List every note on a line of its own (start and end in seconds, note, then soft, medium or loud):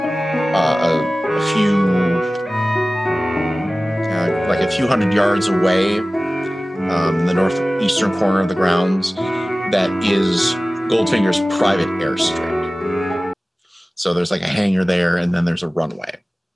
0.00 0.28 D#4 medium
0.00 1.28 C#5 loud
0.00 0.40 G#5 medium
0.04 0.66 D#3 medium
0.33 0.83 B3 medium
0.38 0.69 A5 medium
0.64 0.87 B2 medium
0.64 1.27 B5 medium
0.93 1.18 D#4 medium
1.24 1.70 D#3 medium
1.24 1.49 G#4 medium
1.24 2.48 B4 loud
1.28 1.83 C#6 loud
1.54 2.04 G#4 medium
1.85 2.31 B2 medium
1.85 2.18 C#6 medium
2.15 2.40 F#4 medium
2.46 2.91 A2 medium
2.46 3.41 D#5 loud
2.46 2.90 B5 medium
2.75 3.00 F#4 medium
2.94 3.40 A5 medium
3.05 3.68 E2 loud
3.05 3.31 F#4 medium
3.36 3.86 D#3 medium
3.36 3.71 F#5 medium
3.67 3.90 A2 medium
3.67 4.91 C#5 loud
3.67 4.32 E5 medium
3.97 4.22 E4 medium
4.27 4.75 E2 medium
4.27 4.53 A4 medium
4.27 4.91 F#5 medium
4.59 5.10 A4 medium
4.90 5.37 G#2 medium
4.90 5.24 D#4 medium
4.90 5.23 B4 medium
5.21 6.16 E4 loud
5.21 5.47 F#4 medium
5.21 5.52 A4 medium
5.52 5.99 F#2 medium
5.52 6.02 F#4 medium
6.13 6.60 C#3 medium
6.13 6.39 E4 medium
6.13 6.77 F#4 medium
6.44 6.94 F#4 medium
6.75 7.21 F#2 medium
6.75 7.38 A4 medium
7.05 7.30 A4 medium
7.35 7.82 C#3 medium
7.35 7.85 F#4 medium
7.35 8.00 B4 loud
7.96 8.42 F#2 medium
7.96 8.21 E4 medium
7.96 8.58 A4 medium
8.26 8.51 D#4 medium
8.56 9.02 F#2 medium
8.56 9.06 F#4 medium
8.56 8.89 G#4 medium
9.16 9.62 B2 medium
9.16 9.42 E4 medium
9.16 9.81 F#4 medium
9.47 9.97 F#4 medium
9.78 10.23 F#2 medium
9.78 11.02 E4 medium
10.07 10.32 G#4 medium
10.38 10.84 B2 medium
10.38 10.87 F#4 medium
10.98 11.44 F#2 medium
10.98 11.62 D4 medium
10.98 11.23 E4 medium
11.28 11.53 D4 medium
11.59 12.05 F#2 medium
11.59 12.20 E4 medium
11.59 12.08 F#4 medium
11.59 13.34 A4 medium
12.19 12.66 E2 medium
12.19 12.44 E4 medium
12.19 12.48 F#4 medium
12.50 12.83 F#4 medium
12.50 12.99 F#4 medium
12.81 13.26 F#2 medium
12.81 13.14 G#4 medium
13.10 13.34 A4 medium
13.10 13.34 G#5 medium